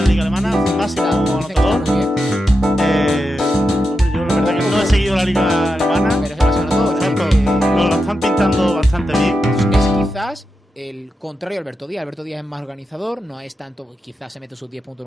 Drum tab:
CC |----------------|----------------|----------------|----------------|
HH |xxxxxxxxxxxxxxox|xxx-x-oxxxx-xxo-|xxxxxxxxxxxxxxxx|xxx-x-xxxxx-----|
SD |----------------|----------------|----------------|------------o---|
T2 |----------------|----------------|----------------|--------------o-|
FT |----------------|----------------|----------------|---------------o|
BD |o---------o-----|o---------o-----|o---------o-----|o---------o-----|

CC |x---------------|
HH |----------------|
SD |----------------|
T2 |----------------|
FT |----------------|
BD |o---------------|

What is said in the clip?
de la Liga Alemana, dicen que máximo está- dicen que anotador. está muy bien, Eh, hombre, yo la verdad Ojo, que no he seguido la Liga Alemana. pero es el máximo anotador, así Exacto, que lo, lo están pintando bastante bien. es quizás el contrario a Alberto Díaz. Alberto Díaz es más organizador, no es tanto, quizás se mete sus 10 puntos en